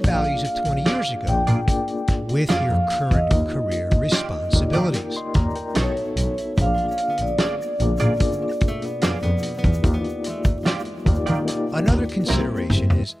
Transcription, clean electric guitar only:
X:1
M:4/4
L:1/16
Q:1/4=74
K:Eb
V:1 name="Clean electric guitar"
z4 [FAd] z2 [FAd] z4 [FAd] z3 | z4 [FGd] z2 [FGd] z4 [^D=A^c] z3 | z4 [FAd] z2 [FAd] z4 [FAd] z3 | z4 [FGd] z2 [FGd] z4 [C=EB] z3 |]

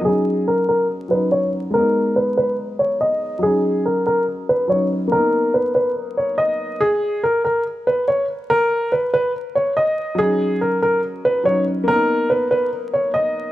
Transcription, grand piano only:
X:1
M:4/4
L:1/8
Q:1/4=142
K:Ebm
V:1 name="Grand piano"
[G,DE]4- [G,DE] [G,DE]3 | [A,CE]8 | [G,DE]6 [G,DE]2 | [^A,=B,^D]8 |
z8 | z8 | [G,DE]6 [G,DE]2 | [^A,=B,^D]8 |]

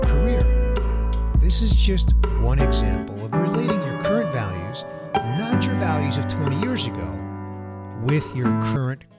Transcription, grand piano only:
X:1
M:4/4
L:1/8
Q:"Swing 16ths" 1/4=82
K:Glyd
V:1 name="Grand piano"
[A,CFGB]6- [A,CFGB] [A,CFGc] | z2 c d3 g2- | g6- g z |]
V:2 name="Grand piano" clef=bass
z8 | z [E,G,D]3 z3 [G,,F,B,] | z6 z [A,,A,E] |]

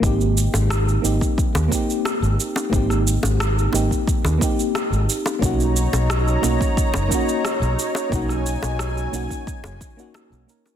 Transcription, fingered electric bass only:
X:1
M:4/4
L:1/16
Q:1/4=89
K:Ab
V:1 name="Fingered electric bass" clef=bass
A,,,2 z A,,,2 z A,,, z2 E,, z3 A,,, z2 | A,,,2 z A,,,2 z A,,, z2 E,, z3 A,,, z2 | =B,,,2 z B,,,2 z B,,, z2 ^F,,, z3 B,,, z2 | =B,,,2 z B,,,2 z B,,, z2 ^F,,, z3 B,,, z2 |]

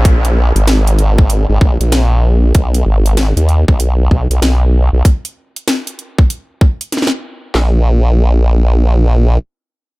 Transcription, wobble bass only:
X:1
M:4/4
L:1/16
Q:"Swing 16ths" 1/4=96
K:Cblyd
V:1 name="Wobble bass" clef=bass
B,,,3 A,,,6 A,,, B,,, B,,,4- B,,, | =B,,,2 ^G,,,3 ^D,,2 B,,,3 B,,, B,,, B,,,3 B,,, | z16 | B,,,12 z4 |]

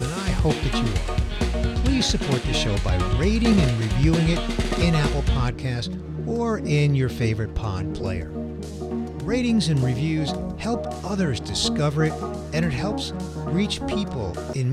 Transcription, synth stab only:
X:1
M:4/4
L:1/16
Q:"Swing 16ths" 1/4=132
K:Ebm
V:1 name="Synth stab"
z6 [B,Ge] z2 [B,Ge] z3 [B,Ge] [B,Gg]2 | z6 [B,Ge] z3 [B,Ge]2 z2 [B,Ge] [B,Ge] | z6 [B,Ge] z2 [B,Ge] [B,Ge] [B,Ge]4- [B,Ge] | z6 [B,Ge] z3 [B,Ge]2 z2 [B,Ge] [B,Ge] |
z6 [B,Ge] z2 [B,Ge] z3 [B,Ge] [B,Gg]2 | z6 [B,Ge] z3 [B,Ge]2 z2 [B,Ge] [B,Ge] | z6 [B,Ge] z2 [B,Ge] [B,Ge] [B,Ge]4- [B,Ge]- | [B,Ge]6 [B,Ge] z3 [B,Ge]2 z2 [B,Ge] [B,Ge] |]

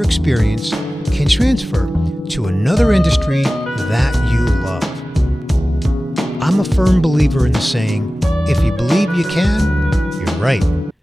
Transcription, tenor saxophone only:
X:1
M:4/4
L:1/16
Q:"Swing 16ths" 1/4=88
K:C#m
V:1 name="Tenor saxophone"
z16 | d3 c d B B6- B z3 | z16 | =d3 c d B B6- B z3 |]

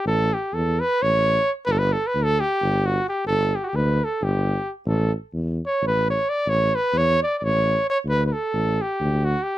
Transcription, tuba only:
X:1
M:7/8
L:1/8
Q:1/4=131
K:Amix
V:1 name="Tuba" clef=bass
A,,,2 E,,2 A,,,3 | G,,,2 D,,2 G,,,3 | G,,,2 D,,2 G,,,3 | A,,,2 E,,2 A,,,3 |
A,,,2 E,,2 A,,,3 | D,,2 A,,,2 D,,3 |]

